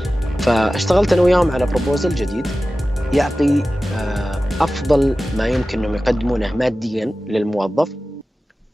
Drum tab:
HH |x-x-xxx-xxx-x-x-|x-xxxxx-xxx-xxx-|x-x-xxx-xxx-x-x-|x-xxxxx-xxx-xxx-|
CP |----------------|----------------|----------------|----------------|
SD |----o-------o---|----o-------o---|----o-------o---|----o-------o---|
FT |----------------|----------------|----------------|----------------|
BD |o-o-------o-----|o-o-----o----o--|o-o-------o-----|o-o-----o-o--o--|

HH |----------------|----------------|
CP |x---------------|----------------|
SD |----------------|----------------|
FT |o---------------|----------------|
BD |o---------------|----------------|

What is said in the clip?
فاشتغلت أنا وياهم على بروبوزل جديد يعطي آه، أفضل ما يمكن إنهم يقدمونه ماديا للموظف